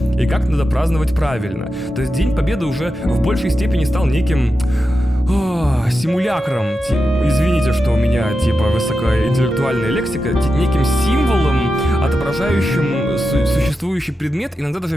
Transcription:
Already playing: B1 B2 F#3 A3 D4 E4 C#5
0.06 D4 A4 C#5 E5
1.99 A1
2.20 A1
3.03 A#1 F#3 A3 B3 D4
3.07 E4 C#5
3.48 B1 F#5
5.63 C#2
5.85 B2
6.08 C#5
6.88 C2 C3 F3 G3 A#3 D#4 F4
6.93 F4 C5 D#5
7.79 D5
8.20 D#2 C5
8.42 D#2
9.06 C2
9.27 C3
9.51 A#4
10.31 C2 C3 G3 A#3 D#4
10.36 F4 G4 D5
11.63 D2
11.85 D2
12.08 A#4
12.47 F2 C3 G3 A#3 D4 D#4 F4
12.70 C3
12.93 C#5
13.31 B1 B2 A3 B3 D4 E4
13.35 E4 B4

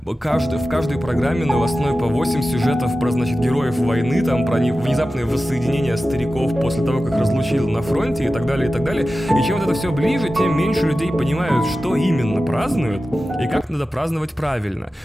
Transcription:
0.30 E2 E5
0.73 E3 B3 G#4
1.13 E3 B3 G#4
1.49 E3 B3 G#4 G#5
1.89 E3 B3 G#4
2.25 E3 B3 G#4
2.62 B2 F#5
3.02 E3 B3 G#4
3.38 E3 B3 G#4
3.76 E3 B3 G#4
4.13 E3 B3 G#4
4.30 E5
4.51 E3 B3 G#4
4.86 C#2 D#5
5.27 E3 C#4 G#4
5.65 E3 C#4 G#4
6.03 E3 C#4 G#4
6.39 E3 C#4 G#4
6.56 C#5
6.77 E3 C#4 G#4
7.12 G#2 E5
7.50 E3 C#4 G#4
7.87 E3 C#4 G#4
8.24 E3 C#4 G#4
8.58 E3 C#4 G#4
8.94 E3 C#4 G#4
9.28 A1 A5
9.66 E3 C#4 A4
10.02 E3 C#4 A4
10.36 E3 C#4 A4 C#6
10.75 E3 C#4 A4
11.12 E3 C#4 A4
11.48 B1 B5
11.90 E3 B3 G#4
12.31 E3 B3 G#4
12.71 B1
13.12 D#3 C4 A4
13.29 F#5
13.54 D#3 C4 A4

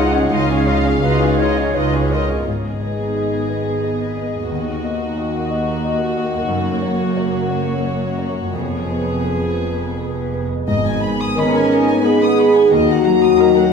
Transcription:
Already playing: C#2 C#3 G#3 C#4 D#4 F4 F#4 G#4 C#5 D#5 F#5
0.12 C#4 F4 G#4 C#5 D#5
0.30 C#2 C#3 D#4 F4 D#5 F5
0.49 C#4 F4 G#4 C#5
0.67 G#3 D#4 F4 C#5 D#5
0.85 C#4 F4 G#4 C#5
1.02 C#2 D#4 F4 F#4 B4 D#5
1.20 C#4 F4 G#4 C#5
1.38 D#4 F4 C#5 D#5
1.56 C#4 F4 G#4 C#5 D#5
1.75 C#2 G#3 D#4 F4 B4 C#5 D#5
1.93 C#4 F4 G#4 C#5
2.11 C#4 D#4 F4 A#4 C#5 D#5
2.29 C#4 F4 G#4 C#5 D#5
2.46 G#1 G#2 B3 G#4 D#5
2.71 G#3
2.81 B3 D#5
2.93 D#4
3.15 G#4 B4 D#5
3.38 G#4
3.49 B3 D#5
3.61 D#5
3.83 G#4 D#5
4.06 B4
4.17 B3 D#5
4.27 G#3
4.49 D#2 D#3 F#4
4.72 D#4
4.84 A#3 D#5
4.95 A#4
5.16 A#3 F#4 D#5
5.40 D#5
5.50 A#3 D#5
5.62 A#5
5.84 F#4 D#5
6.06 F#4
6.17 A#3 D#5
6.28 D#4
6.48 F#1 F#2 C#5
6.73 F#3
6.82 A#3 C#5
6.95 C#4
7.16 F#4 A#4 C#5
7.39 F#4
7.50 A#3 C#5
7.62 C#5
7.84 F#4 C#5
8.08 A#4
8.18 A#3 C#5
8.30 F#3
8.53 F1 F2 B3 G#4
8.78 G#3
8.90 B3 B4
9.01 B3
9.25 G#4 B4
9.48 G#4
9.61 B3 B4
9.73 B4
9.97 G#4 B4
10.20 B4
10.33 B3 B4
10.45 G#3
10.67 G#1 G#2 B3 D#5 G#5
10.85 G#5
11.02 G#3 B5
11.20 D#6
11.36 D#3 B3 C#4 G#4 A#4 D#5 B5
11.55 G#5
11.70 D#4 D#5
11.88 G#5
12.04 B3 G#4 B4 D#5 B5
12.21 D#6
12.38 D#4 B5
12.55 G#5
12.71 D#2 D#3 A#3 F#4 D#5 A#5
12.90 F#5
13.05 F#3 D#4 A#5
13.23 D#6
13.39 A#3 A#4 D#5 A#5
13.56 F#5

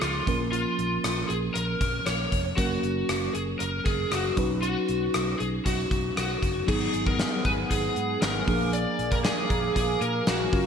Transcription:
Already playing: F3 G#3 C#4 G#4
0.01 C#2 F4, cross-stick, closed hi-hat
0.26 A#1 F3 A#3 C#4 A#4, kick, closed hi-hat
0.52 F4, closed hi-hat
0.79 A#1, closed hi-hat
1.04 A#1, cross-stick, closed hi-hat
1.28 A#1 G#4, closed hi-hat
1.54 A#1 A#4, closed hi-hat
1.81 A#1, kick, closed hi-hat
2.06 A#1 C#5, cross-stick, closed hi-hat
2.32 F1, kick, closed hi-hat
2.57 F#1 F#3 A#3 C#4 F#4 A#4, kick, closed hi-hat
2.83 F#1, closed hi-hat
3.09 F#1, cross-stick, closed hi-hat
3.33 F#1 G#4, closed hi-hat
3.59 F#1 A#4, closed hi-hat
3.85 F#1 G#4, kick, closed hi-hat
4.11 F#1 F#4, cross-stick, closed hi-hat
4.36 B1 F#3 C#4 D#4 B4, kick, closed hi-hat
4.62 F#4, closed hi-hat
4.88 B1, closed hi-hat
5.14 B1, cross-stick, closed hi-hat
5.39 B1 G#4, closed hi-hat
5.66 B1 F#4, kick, closed hi-hat
5.91 B1, kick, closed hi-hat
6.17 B1 F#4, cross-stick, closed hi-hat
6.43 F#1, kick, closed hi-hat
6.67 G#1 F#3 B3 D#4 G#4 F#5 G#5 D#6, kick, crash
6.94 G#1, closed hi-hat
7.07 A#4, kick
7.19 snare, closed hi-hat
7.45 G#1 B4, kick, closed hi-hat
7.71 G#1 G#4, kick, closed hi-hat
7.96 G#2, closed hi-hat
8.21 G#1 A#4, snare, closed hi-hat
8.46 A#1 F3 A#3 D4 G#4 A#4 F5 G#5 D6, kick, open hi-hat
8.73 D5, closed hi-hat
8.99 A#1, closed hi-hat
9.12 A#4, kick, closed hi-hat
9.24 G#4, snare, closed hi-hat
9.50 A#1, kick, closed hi-hat
9.76 A#1 G#4, kick, closed hi-hat
10.01 A#2 A#4, closed hi-hat
10.27 A#1 F#4, snare, closed hi-hat
10.52 F#1 F#3 C#4 F4 A#4 A#5 C#6, kick, open hi-hat

